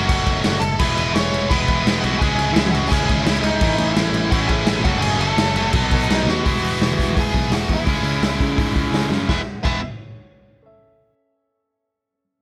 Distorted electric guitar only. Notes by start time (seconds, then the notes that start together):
Already playing: F#3 A3 C#4 F#4
0.79 E3 G#3 B3 E4
1.50 E3 G#3 B3 E4
2.21 C#3 G#3 C#4 E4
2.91 C#3 G#3 C#4 E4
3.61 A2 E3 A3 C#4 E4
4.32 A2 E3 A3 C#4 E4
4.84 F#2 C#3 F#3 A3 C#4
5.56 F#2 C#3 F#3 A3 C#4
5.74 B2 F#3 B3 D#4
6.44 E3 G#3 B3 E4
7.87 C#3 G#3 C#4 E4
9.29 E3 G#3 B3 E4
9.64 E3 G#3 B3 E4